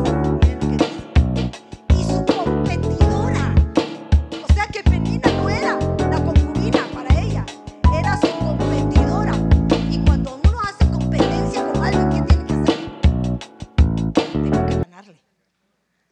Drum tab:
HH |xxxxxxxxxxxxxxxx|x-xxxxxxx-xxxxxx|xxxxxxxxxxxxxxox|x-xxx-xxxxxxx-xx|
SD |----o--o----o---|----o--o----o---|----o-------o---|----o-------o---|
BD |--o---o---o-----|o--o--o-o-o-----|--o---o---o-----|o--o--o-o-o-----|

HH |xxxxx-xxxxxxx-xx|
SD |----o-------o---|
BD |--o---o---o-----|